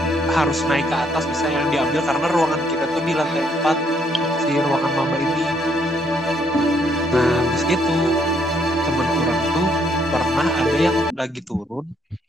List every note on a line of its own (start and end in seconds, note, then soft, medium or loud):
0.00 2.96 E2 medium
0.00 11.10 E4 medium
0.00 6.92 B4 medium
0.00 11.10 D5 medium
0.00 11.10 A5 medium
3.01 11.10 E2 medium
6.54 7.66 D4 soft
7.13 10.43 F#4 soft
10.65 11.10 A4 soft